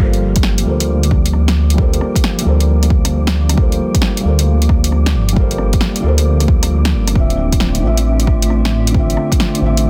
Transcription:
Already playing: G3 F4
0.00 G1 F3 G3 A#3 D4 A4 A#4 C5 D5
0.13 closed hi-hat
0.36 kick, closed hi-hat
0.43 snare
0.58 G3, closed hi-hat
0.64 D2 F4 A4 A#4
0.70 C5
0.80 closed hi-hat
1.03 closed hi-hat
1.11 kick, cross-stick
1.26 closed hi-hat
1.33 cross-stick
1.48 cross-stick, snare, closed hi-hat
1.70 G3, closed hi-hat
1.76 F4 A4, kick
1.80 A#4 C5
1.93 closed hi-hat
2.01 cross-stick
2.16 kick, closed hi-hat
2.24 snare
2.39 G3, closed hi-hat
2.43 D2 F4 A4 A#4
2.49 C5
2.60 closed hi-hat
2.83 cross-stick, closed hi-hat
2.90 kick
3.05 cross-stick, closed hi-hat
3.27 snare, closed hi-hat
3.49 G3, cross-stick, closed hi-hat
3.55 F4 A4 A#4, kick
3.61 C5
3.72 closed hi-hat
3.95 kick, closed hi-hat
4.02 snare
4.17 G3, closed hi-hat
4.23 D2 F4 A4 A#4
4.29 C5
4.39 closed hi-hat
4.62 closed hi-hat
4.69 kick, cross-stick
4.84 closed hi-hat
4.92 cross-stick
5.06 cross-stick, snare, closed hi-hat
5.14 G1
5.29 closed hi-hat
5.33 G3 F4, kick
5.37 A4 A#4
5.41 C5
5.51 closed hi-hat
5.58 cross-stick
5.73 kick, closed hi-hat
5.81 snare
5.96 closed hi-hat
6.01 D2 G3 F4 A4
6.06 A#4 C5
6.18 closed hi-hat
6.40 cross-stick, closed hi-hat
6.48 kick
6.63 cross-stick, closed hi-hat
6.85 snare, closed hi-hat
6.93 G1
7.07 cross-stick, closed hi-hat
7.12 D1 D3 A3 C4 F4 E5, kick
7.17 F4 E5
7.30 closed hi-hat
7.52 kick, closed hi-hat
7.60 snare
7.75 closed hi-hat
7.79 A1 D3 C4
7.85 F4 E5
7.97 closed hi-hat
8.20 closed hi-hat
8.27 kick, cross-stick
8.42 closed hi-hat
8.50 cross-stick
8.65 cross-stick, snare, closed hi-hat
8.87 D3, closed hi-hat
8.94 C4 F4, kick
8.99 E5
9.10 closed hi-hat
9.17 cross-stick
9.32 kick, closed hi-hat
9.40 snare
9.55 D3, closed hi-hat
9.61 A1 C4 F4
9.66 E5
9.77 closed hi-hat

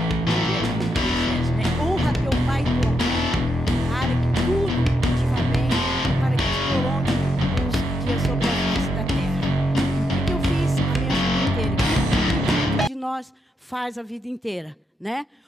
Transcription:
Already playing: A1 A2 E3
0.11 kick
0.27 A1 A2 E3 A3, snare
0.45 mid tom
0.61 A1 A2 E3, snare
0.80 snare
0.95 E1 E2 B2 E3, kick, open hi-hat, crash
1.27 E1 E2 B2
1.63 E1 E2 B2, snare, open hi-hat
1.96 D1 E2 B2
2.15 kick
2.31 E1 E2 B2, kick, open hi-hat
2.64 E1 E2 B2
2.83 kick
2.99 E1 E2 B2 E3, snare, open hi-hat
3.33 E1 E2 B2, kick
3.67 E1 E2 B2, kick, open hi-hat
4.01 E1 E2 B2
4.34 E1 E2 B2, snare, open hi-hat
4.68 E1 E2 B2
4.86 kick
5.03 E1 E2 B2, kick, open hi-hat
5.35 F#1 E2 B2
5.54 kick
5.69 F1 F2 C3 F3, snare, open hi-hat
6.05 G1 F2 C3, kick
6.39 F#1 F#2 C#3 F#3, kick, open hi-hat
6.70 F#1 F#2
6.74 C#3
7.04 F#1 F#2, open hi-hat
7.08 C#3, snare
7.38 E1 F#2 C#3
7.57 kick
7.74 F#1 F#2 C#3, kick, open hi-hat
8.06 F#1 F#2 C#3
8.25 kick
8.41 F#1 F#2 C#3 F#3, snare, open hi-hat
8.75 F#1 F#2 C#3, kick
9.09 F#1 F#2 C#3, kick, open hi-hat
9.43 F#1 F#2 C#3
9.75 F#1 F#2 C#3, snare, open hi-hat
10.10 F#1 F#2 C#3
10.28 kick
10.44 F#1 F#2 C#3, kick, open hi-hat
10.77 F#1 F#2 C#3
10.95 kick
11.10 F#1 F#2 C#3 F#3, snare
11.44 F#1 F#2 C#3, mid tom
11.64 floor tom
11.79 C#1 C#2 G#2, kick, crash
11.95 C#1 C#2 G#2, kick
12.13 D1 D2 A2, kick, ride
12.30 C#1 C#2 G#2, kick
12.44 C#2 G#2
12.48 C#1 C#2 G#2, snare, ride
12.61 C#1 C#2 G#2
12.65 C#2 G#2
12.80 C#1 C#2 G#2 G#5, ride

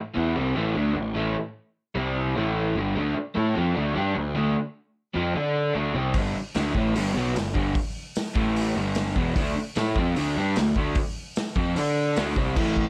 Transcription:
0.15 E2 E3 B3 E4
0.36 C2 C3 G3 C4
0.55 A1 A2 E3 A3
0.75 D2 D3 A3 D4
0.94 A1 A2 E3
1.14 A1 A2 E3 A3
1.95 C2 C3 G3 C4
2.36 A1 A2 E3 A3
2.76 G1 G2 D3 G3
2.95 D2 D3 A3 D4
3.16 muted picked electric bass stroke, muted overdriven electric guitar stroke
3.35 A2 A3 E4 A4
3.54 F2 F3 C4 F4
3.74 D2 D3 A3 D4
3.94 G2 G3 D4 G4
4.15 D2 D3 A3
4.35 D2 D3 A3 D4
5.14 F2 F3 C4 F4
5.35 D3 D4 A4 D5
5.74 D2 D3 A3 D4
5.94 C2 C3 G3 C4
6.14 G1 G2 D3 G3, kick, open hi-hat
6.35 muted overdriven electric guitar stroke, muted picked electric bass stroke
6.55 D2 D3 A3 D4, snare, open hi-hat
6.74 A1 A2 E3 A3, kick
6.94 G1 G2 D3 G3, open hi-hat
7.13 B1 B2 F#3 B3
7.34 G1 G2 D3, snare, open hi-hat
7.54 G1 G2 D3 G3, kick
7.75 kick, open hi-hat
8.15 snare, open hi-hat
8.35 A1 A2 E3 A3, kick
8.56 open hi-hat
8.76 G1 G2 D3 G3
8.95 snare, open hi-hat
9.16 E1 E2 B2 E3, kick
9.36 D2 D3 A3 D4, kick, open hi-hat
9.57 muted picked electric bass stroke, muted overdriven electric guitar stroke
9.76 A2 A3 E4 A4, snare, open hi-hat
9.96 F2 F3 C4 F4, kick
10.16 D2 D3 A3 D4, open hi-hat
10.37 G2 G3 D4 G4
10.56 D2 D3 A3, snare, open hi-hat
10.76 D2 D3 A3 D4, kick
10.95 kick, open hi-hat
11.36 snare, open hi-hat
11.56 F2 F3 C4 F4, kick
11.76 D3 D4 A4 D5, open hi-hat
12.16 D2 D3 A3 D4, snare, open hi-hat
12.36 C2 C3 G3 C4, kick
12.56 A1 A2 E3 A3, kick, crash
12.77 kick

